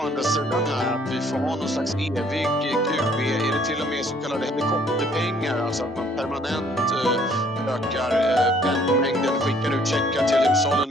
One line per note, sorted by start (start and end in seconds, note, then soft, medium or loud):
0.00 0.22 D3 medium
0.00 0.40 A3 soft
0.00 0.40 D4 soft
0.00 0.40 F#4 medium
0.24 0.78 A2 medium
0.24 0.50 D5 medium
0.51 0.74 A3 soft
0.51 0.73 D4 soft
0.51 0.74 F#4 soft
0.51 0.65 B4 medium
0.65 0.78 A4 medium
0.78 1.32 C3 medium
0.78 1.58 G4 medium
1.06 1.50 G3 medium
1.06 1.50 C4 soft
1.06 1.51 E4 medium
1.33 1.87 G2 medium
1.61 1.84 G3 soft
1.61 1.83 C4 soft
1.61 1.84 E4 medium
1.89 2.42 G2 medium
2.16 2.60 G3 medium
2.16 2.60 B3 soft
2.16 2.60 D4 medium
2.44 2.97 D3 medium
2.44 2.72 D5 medium
2.71 2.93 G3 soft
2.71 2.93 B3 soft
2.71 2.93 D4 medium
2.71 2.86 B4 medium
2.87 2.98 C#5 medium
2.98 3.52 A2 medium
2.98 3.02 D5 medium
2.98 3.06 E5 medium
3.06 3.12 D5 medium
3.12 3.38 C#5 medium
3.25 3.69 A3 medium
3.25 3.69 C#4 soft
3.25 3.70 E4 medium
3.40 3.52 D5 medium
3.52 4.06 E2 medium
3.52 3.78 C#5 medium
3.78 4.01 A3 soft
3.78 4.01 C#4 soft
3.78 4.01 E4 soft
3.78 4.06 C#5 medium
4.06 4.59 D3 medium
4.34 4.77 A3 medium
4.34 4.77 D4 soft
4.34 4.78 F#4 medium
4.60 5.13 A2 medium
4.60 4.86 D5 medium
4.87 5.09 A3 soft
4.87 5.10 D4 soft
4.87 5.10 F#4 soft
4.87 5.02 B4 medium
4.99 5.12 A4 medium
5.12 5.67 A2 medium
5.12 5.91 G4 medium
5.41 5.85 A3 soft
5.41 5.85 C#4 soft
5.41 5.85 E4 medium
5.70 6.21 E2 medium
5.96 6.18 A3 soft
5.96 6.18 C#4 soft
5.96 6.18 E4 medium
6.22 6.75 E2 medium
6.49 6.92 G3 medium
6.49 6.92 B3 soft
6.49 6.93 E4 medium
6.77 7.29 B2 medium
6.77 7.04 D5 medium
7.03 7.25 G3 soft
7.03 7.24 B3 soft
7.03 7.25 E4 medium
7.03 7.17 B4 medium
7.18 7.30 C#5 medium
7.30 7.82 A2 medium
7.30 8.06 D5 medium
7.56 7.99 C#3 medium
7.56 7.99 A3 soft
7.56 7.99 B3 soft
7.83 8.34 E2 medium
7.83 8.08 C#5 medium
8.10 8.31 A3 soft
8.10 8.31 B3 soft
8.10 8.32 C#4 soft
8.10 8.21 E5 medium
8.23 8.35 E5 medium
8.36 8.88 F#2 medium
8.36 8.61 F#5 loud
8.62 9.05 F#3 medium
8.62 9.05 A3 soft
8.62 9.05 C#4 medium
8.62 8.75 D5 medium
8.75 8.89 C#5 medium
8.88 9.39 C#3 medium
8.88 9.14 B4 medium
9.14 9.35 F#3 soft
9.14 9.36 A3 soft
9.14 9.36 C#4 medium
9.14 9.27 A4 medium
9.28 9.40 C#5 medium
9.41 9.93 A2 medium
9.41 9.90 D5 medium
9.66 10.09 E3 medium
9.66 10.09 A3 soft
9.66 10.09 C#4 medium
9.93 10.44 E2 medium
9.93 10.18 C#5 medium
10.18 10.40 E3 soft
10.18 10.41 A3 soft
10.18 10.41 C#4 medium
10.18 10.31 E5 medium
10.32 10.44 E5 medium
10.45 10.84 G2 medium
10.45 10.70 F#5 loud
10.71 10.84 G3 medium
10.71 10.84 B3 medium
10.71 10.84 D4 medium
10.71 10.84 D5 medium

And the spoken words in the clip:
andra sidan här? Att vi får ha någon slags evig QE? Är det till och med så kallade helikopterpengar? Alltså att man permanent eh, ökar penningmängden, skickar ut checkar till hushållen